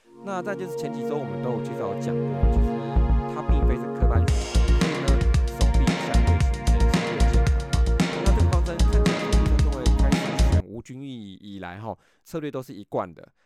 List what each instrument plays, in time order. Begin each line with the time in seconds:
0.03 analog synth pad C#3 A#3 F4 A#4
2.16 analog synth pad G#4
2.42 analog synth bass A#1
2.56 analog synth bass A#1
2.96 analog synth bass A#1
3.09 analog synth bass A#1
3.49 analog synth bass A#1
3.62 analog synth bass A#1
4.02 analog synth bass A#1
4.15 analog synth bass F2
4.28 analog synth pad C#3 A#3 F4 A#4, kick, closed hi-hat, crash
4.41 closed hi-hat
4.55 analog synth bass A#1, closed hi-hat
4.68 analog synth bass A#1, closed hi-hat
4.81 snare, closed hi-hat
4.95 closed hi-hat
5.08 analog synth bass A#1, closed hi-hat
5.21 analog synth bass A#1, kick, closed hi-hat
5.34 kick, closed hi-hat
5.48 closed hi-hat
5.61 analog synth bass A#1, closed hi-hat
5.74 analog synth bass A#1, closed hi-hat
5.87 snare, closed hi-hat
6.01 closed hi-hat
6.14 analog synth bass A#1, closed hi-hat
6.27 analog synth bass F2, closed hi-hat
6.40 kick, closed hi-hat
6.54 closed hi-hat
6.67 analog synth bass A#1, closed hi-hat
6.80 analog synth bass A#1, closed hi-hat
6.94 snare, closed hi-hat
7.07 closed hi-hat
7.20 analog synth bass A#1, closed hi-hat
7.33 analog synth bass A#1, closed hi-hat
7.47 kick, closed hi-hat
7.60 closed hi-hat
7.73 analog synth bass A#1, kick, closed hi-hat
7.86 analog synth bass A#1, closed hi-hat
8.00 snare, closed hi-hat
8.13 closed hi-hat
8.26 analog synth bass A#1, closed hi-hat
8.40 analog synth bass F2, closed hi-hat
8.53 analog synth pad G#3 D#4 G#4, kick, closed hi-hat
8.66 closed hi-hat
8.79 analog synth bass A#1, closed hi-hat
8.93 analog synth bass A#1, closed hi-hat
9.06 snare, closed hi-hat
9.19 closed hi-hat
9.33 analog synth bass A#1, closed hi-hat
9.46 analog synth bass A#1, kick, closed hi-hat
9.59 kick, closed hi-hat
9.72 closed hi-hat
9.86 analog synth bass A#1, closed hi-hat
9.99 analog synth bass A#1, closed hi-hat
10.12 snare, closed hi-hat
10.26 closed hi-hat
10.39 analog synth bass A#1, closed hi-hat
10.52 analog synth bass F2, closed hi-hat